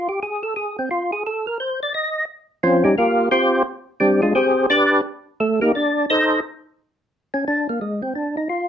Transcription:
0.09 0.20 G4 medium
0.23 0.42 G#4 medium
0.43 0.54 A4 loud
0.56 0.77 G#4 medium
0.79 0.89 C4 medium
0.91 1.11 F4 medium
1.12 1.23 G#4 medium
1.27 1.46 A4 medium
1.47 1.58 A#4 medium
1.60 1.80 C5 medium
1.83 1.93 D5 medium
1.94 2.25 D#5 loud
2.63 2.84 F3 medium
2.63 2.84 C4 medium
2.63 2.83 C#4 medium
2.63 2.84 F4 medium
2.84 2.96 G3 medium
2.84 2.96 C#4 medium
2.84 2.96 D#4 medium
2.84 2.95 G4 loud
2.98 3.29 A#3 medium
2.98 3.29 F4 medium
2.98 3.29 G4 medium
2.98 3.29 A#4 medium
3.31 3.63 C4 medium
3.31 3.63 F4 medium
3.31 3.63 G4 medium
3.31 3.63 C5 loud
4.00 4.21 G3 medium
4.00 4.21 C4 medium
4.00 4.21 D4 medium
4.00 4.21 G4 medium
4.22 4.34 G#3 medium
4.22 4.34 D4 medium
4.22 4.34 F4 medium
4.22 4.33 G#4 medium
4.35 4.66 C4 medium
4.35 4.66 G4 medium
4.35 4.66 G#4 medium
4.35 4.66 C5 medium
4.70 5.01 D4 medium
4.70 5.01 G4 loud
4.70 5.01 B4 medium
4.70 5.01 D5 loud
5.40 5.60 A3 medium
5.40 5.60 A4 medium
5.61 5.72 A#3 medium
5.61 5.72 D#4 medium
5.61 5.72 G4 medium
5.61 5.72 A#4 medium
5.75 6.06 D4 medium
5.75 6.05 D5 medium
6.10 6.40 D#4 medium
6.10 6.40 A4 medium
6.10 6.40 C5 medium
6.10 6.40 D#5 loud
7.34 7.45 C#4 medium
7.48 7.67 D4 loud
7.69 7.80 A#3 medium
7.81 8.02 G#3 medium
8.02 8.13 C4 medium
8.15 8.36 D4 medium
8.37 8.48 D#4 medium
8.49 8.69 F4 medium

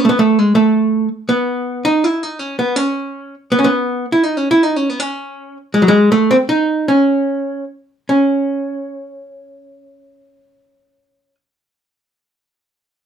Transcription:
0.05 0.09 A3 medium
0.09 0.18 B3 medium
0.19 0.39 A3 medium
0.39 0.55 G#3 medium
0.55 1.08 A3 medium
1.29 1.87 B3 medium
1.85 2.04 D#4 loud
2.04 2.23 E4 medium
2.23 2.39 D#4 loud
2.39 2.58 C#4 loud
2.59 2.76 B3 medium
2.76 3.34 C#4 loud
3.52 3.59 B3 medium
3.59 3.67 C#4 medium
3.64 4.05 B3 medium
4.12 4.23 E4 medium
4.23 4.37 D#4 medium
4.37 4.51 C#4 medium
4.51 4.63 E4 loud
4.63 4.76 D#4 loud
4.76 4.89 C#4 medium
4.89 5.00 B3 medium
5.00 5.57 C#4 loud
5.74 5.82 G#3 medium
5.82 5.89 F#3 medium
5.88 6.11 G#3 loud
6.12 6.32 A3 medium
6.31 6.36 C4 medium
6.49 6.88 D#4 medium
6.88 7.64 C#4 medium
8.09 11.35 C#4 medium

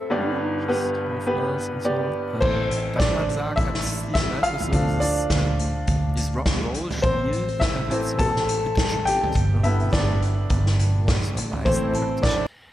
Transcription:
0.00 0.13 C4 medium
0.00 0.14 A4 medium
0.00 0.14 C5 medium
0.00 0.13 E5 medium
0.10 2.38 G1 medium
0.10 2.38 G2 medium
0.10 0.66 B3 medium
0.10 0.66 G4 medium
0.10 0.66 D5 medium
0.68 1.24 B3 medium
0.68 1.24 G4 medium
0.68 1.24 B4 medium
1.26 1.82 B3 medium
1.26 1.82 G4 medium
1.26 1.82 B4 medium
1.84 2.40 B3 medium
1.84 2.40 G4 medium
1.84 2.40 D5 medium
2.41 2.96 A1 medium
2.41 4.69 E3 medium
2.41 4.69 A3 soft
2.41 4.69 C4 medium
2.41 3.01 C5 medium
2.41 kick loud
2.41 crash medium
2.71 closed hi-hat medium
2.99 3.54 A1 medium
2.99 3.54 D4 medium
2.99 3.59 D5 medium
2.99 kick loud
2.99 snare loud
2.99 closed hi-hat medium
3.29 closed hi-hat medium
3.56 4.40 A1 loud
3.56 4.12 E4 medium
3.56 4.12 E5 medium
3.56 kick loud
3.56 closed hi-hat medium
3.74 snare soft
3.86 closed hi-hat medium
4.14 4.42 E4 medium
4.14 4.44 E5 medium
4.14 kick loud
4.14 snare loud
4.14 closed hi-hat medium
4.43 4.98 F4 medium
4.43 5.03 F5 medium
4.43 closed hi-hat medium
4.60 floor tom medium
4.72 5.27 D2 medium
4.72 5.12 F3 soft
4.72 5.13 A3 soft
4.72 5.01 D4 medium
4.72 kick loud
4.72 closed hi-hat medium
5.00 5.56 D4 medium
5.00 5.55 D5 medium
5.00 closed hi-hat medium
5.30 5.84 D2 medium
5.30 kick loud
5.30 snare loud
5.30 closed hi-hat medium
5.59 closed hi-hat medium
5.87 6.71 D2 medium
5.87 kick loud
5.87 closed hi-hat medium
6.17 closed hi-hat medium
6.46 kick loud
6.46 snare loud
6.46 closed hi-hat medium
6.74 closed hi-hat medium
6.90 closed hi-hat soft
6.90 floor tom medium
7.02 7.58 A1 medium
7.02 7.58 C4 medium
7.02 7.57 C5 medium
7.02 kick loud
7.02 closed hi-hat medium
7.32 closed hi-hat medium
7.48 closed hi-hat soft
7.60 8.15 A1 medium
7.60 8.15 E4 medium
7.60 8.20 E5 medium
7.60 kick medium
7.60 snare loud
7.60 closed hi-hat medium
7.90 8.73 E3 soft
7.90 8.73 A3 soft
7.90 8.74 C4 medium
7.90 closed hi-hat medium
8.19 9.02 A1 loud
8.19 9.03 A4 medium
8.19 9.08 A5 loud
8.19 kick medium
8.19 closed hi-hat medium
8.36 snare soft
8.49 closed hi-hat medium
8.77 kick loud
8.77 snare loud
8.77 closed hi-hat medium
9.05 9.60 G4 medium
9.05 9.59 G5 medium
9.05 closed hi-hat medium
9.23 floor tom medium
9.35 9.89 G1 medium
9.35 kick loud
9.35 closed hi-hat medium
9.63 11.62 D3 soft
9.63 11.62 G3 soft
9.63 11.62 B3 medium
9.63 9.91 E4 medium
9.63 9.93 E5 medium
9.63 closed hi-hat medium
9.80 closed hi-hat soft
9.93 10.46 G1 medium
9.93 11.05 D4 medium
9.93 11.04 D5 medium
9.93 kick loud
9.93 snare loud
9.93 closed hi-hat medium
10.22 closed hi-hat medium
10.50 11.33 G1 loud
10.50 kick loud
10.50 closed hi-hat medium
10.66 snare soft
10.79 closed hi-hat medium
11.08 kick loud
11.08 snare loud
11.08 closed hi-hat medium
11.37 closed hi-hat medium
11.53 floor tom medium
11.65 12.19 A1 medium
11.65 11.94 A2 medium
11.65 11.94 E3 medium
11.65 12.47 E3 medium
11.65 12.47 A3 soft
11.65 11.95 A3 medium
11.65 11.95 C4 medium
11.65 12.20 C4 medium
11.65 11.94 E4 medium
11.65 11.93 A4 medium
11.65 12.25 C5 medium
11.65 kick loud
11.65 closed hi-hat medium
11.94 12.21 A3 soft
11.94 12.22 C4 soft
11.94 12.23 E4 soft
11.94 12.23 A4 medium
11.94 closed hi-hat medium
12.22 12.47 A1 medium
12.22 12.47 A3 medium
12.22 12.47 C4 medium
12.22 12.47 D4 medium
12.22 12.47 E4 medium
12.22 12.47 A4 medium
12.22 12.47 D5 medium
12.22 kick loud
12.22 snare loud
12.22 closed hi-hat medium

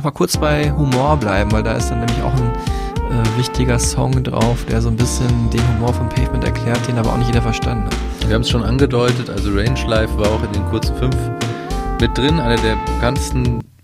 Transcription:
0.34 0.55 C2 loud
0.34 1.48 D#3 medium
0.34 1.48 A#3 medium
0.34 0.79 C4 medium
0.34 1.49 D4 medium
0.34 1.49 F4 medium
0.34 kick loud
0.34 closed hi-hat medium
0.63 0.84 C2 loud
0.63 kick medium
0.63 closed hi-hat medium
0.78 1.23 D4 medium
0.92 snare loud
0.92 clap medium
0.92 closed hi-hat medium
1.07 1.18 D#2 medium
1.21 1.79 D#4 medium
1.21 closed hi-hat medium
1.36 1.46 C2 medium
1.50 1.71 A#1 medium
1.50 2.38 D#3 medium
1.50 2.37 C4 medium
1.50 2.38 C#4 soft
1.50 2.38 G#4 medium
1.50 kick loud
1.50 closed hi-hat medium
1.79 2.00 C2 medium
1.79 2.39 F4 loud
1.79 kick medium
1.79 closed hi-hat medium
2.08 2.40 A#1 loud
2.08 snare loud
2.08 clap medium
2.08 closed hi-hat medium
2.37 2.59 G1 medium
2.37 3.52 F3 medium
2.37 3.52 A#3 medium
2.37 3.52 C4 medium
2.37 2.66 A4 loud
2.37 3.53 A4 medium
2.37 closed hi-hat medium
2.67 2.88 G1 loud
2.67 2.98 G4 medium
2.67 kick loud
2.67 closed hi-hat loud
2.96 3.27 G1 loud
2.96 3.10 A#4 loud
2.96 kick medium
2.96 closed hi-hat medium
3.10 3.94 A4 loud
3.25 snare loud
3.25 clap medium
3.25 closed hi-hat medium
3.54 3.85 B1 loud
3.54 4.97 E3 medium
3.54 4.97 C#4 medium
3.54 4.97 D4 soft
3.54 4.98 A4 medium
3.54 closed hi-hat medium
3.83 4.04 A1 medium
3.83 kick medium
3.83 closed hi-hat medium
4.13 kick medium
4.13 closed hi-hat medium
4.41 4.63 F#1 loud
4.41 snare loud
4.41 clap medium
4.41 closed hi-hat medium
4.70 4.92 B1 loud
4.70 closed hi-hat medium
4.99 5.21 C2 loud
4.99 6.14 D#3 medium
4.99 6.14 A#3 medium
4.99 6.14 D4 medium
4.99 6.15 F4 loud
4.99 kick loud
4.99 closed hi-hat medium
4.99 crash medium
5.29 kick loud
5.29 closed hi-hat medium
5.44 5.54 C2 medium
5.58 5.79 D#2 loud
5.58 5.83 F4 medium
5.58 snare loud
5.58 clap medium
5.58 closed hi-hat medium
5.81 5.90 D4 medium
5.88 6.08 F2 medium
5.88 6.75 D#4 medium
5.88 closed hi-hat medium
6.16 6.27 A#1 loud
6.16 7.04 D#3 medium
6.16 7.04 C4 medium
6.16 7.04 C#4 medium
6.16 7.04 G#4 medium
6.16 kick loud
6.16 closed hi-hat medium
6.31 6.42 A#1 loud
6.46 6.66 A#2 loud
6.46 kick medium
6.46 closed hi-hat medium
6.75 6.85 A#2 loud
6.75 7.06 D#4 medium
6.75 snare loud
6.75 clap medium
6.75 closed hi-hat medium
7.04 7.14 G1 loud
7.04 8.18 F3 medium
7.04 8.18 A#3 medium
7.04 8.19 C4 medium
7.04 8.21 G4 medium
7.04 8.19 A4 medium
7.04 open hi-hat medium
7.19 7.29 F#1 medium
7.33 7.54 G1 loud
7.33 kick loud
7.33 closed hi-hat medium
7.62 kick medium
7.62 closed hi-hat medium
7.77 7.87 G1 medium
7.92 8.12 A#1 medium
7.92 snare loud
7.92 clap medium
7.92 closed hi-hat medium
8.20 8.41 B1 loud
8.20 9.63 E3 medium
8.20 9.63 C#4 medium
8.20 9.63 D4 medium
8.20 9.64 A4 medium
8.20 closed hi-hat medium
8.50 kick loud
8.50 closed hi-hat medium
8.65 8.75 B1 loud
8.79 8.99 B2 loud
8.79 kick medium
8.79 closed hi-hat medium
9.08 9.18 B2 loud
9.08 snare loud
9.08 clap medium
9.08 closed hi-hat medium
9.37 9.48 B1 medium
9.37 open hi-hat medium
9.53 9.63 B1 medium
9.66 9.87 C2 loud
9.66 10.80 D#3 medium
9.66 10.80 A#3 medium
9.66 10.81 D4 medium
9.66 10.81 F4 loud
9.66 kick loud
9.66 closed hi-hat loud
9.96 kick loud
9.96 closed hi-hat medium
10.10 10.20 C2 medium
10.25 10.45 D#2 medium
10.25 10.56 D#4 medium
10.25 snare loud
10.25 clap medium
10.25 closed hi-hat medium
10.54 10.75 F2 medium
10.54 10.85 D4 medium
10.54 closed hi-hat medium
10.83 10.93 A#1 loud
10.83 11.70 D#3 medium
10.83 11.69 C4 medium
10.83 11.71 C#4 medium
10.83 11.72 F4 medium
10.83 11.71 G#4 medium
10.83 kick loud
10.83 closed hi-hat loud
10.98 11.08 A#1 loud
11.12 11.33 A#2 loud
11.12 kick medium
11.12 closed hi-hat medium
11.41 11.52 A#2 loud
11.41 snare loud
11.41 clap medium
11.41 closed hi-hat medium
11.69 11.81 G1 loud
11.69 12.84 F3 medium
11.69 12.84 A#3 medium
11.69 12.84 C4 medium
11.69 12.01 G4 medium
11.69 12.85 A4 medium
11.69 open hi-hat medium
11.85 11.95 F#1 loud
12.00 12.20 G1 loud
12.00 13.61 A4 loud
12.00 kick loud
12.00 closed hi-hat medium
12.29 kick medium
12.29 closed hi-hat medium
12.44 12.54 G1 medium
12.58 12.78 A#1 loud
12.58 snare loud
12.58 clap medium
12.58 closed hi-hat medium
12.86 13.07 B1 loud
12.86 13.61 E3 medium
12.86 13.61 C#4 medium
12.86 13.61 D4 medium
12.86 13.61 A4 medium
12.86 open hi-hat medium
13.16 kick loud
13.16 closed hi-hat medium
13.31 13.41 B1 loud
13.31 closed hi-hat soft
13.45 13.61 B2 loud
13.45 kick medium
13.45 closed hi-hat medium

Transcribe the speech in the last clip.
mal kurz bei Humor bleiben, weil da ist dann nämlich auch ein äh, wichtiger Song drauf, der so ein bisschen den Humor von Pavement erklärt, den aber auch nicht jeder verstanden hat. Wir haben es schon angedeutet, also Range Life war auch in den kurzen fünf mit drin, einer der bekanntesten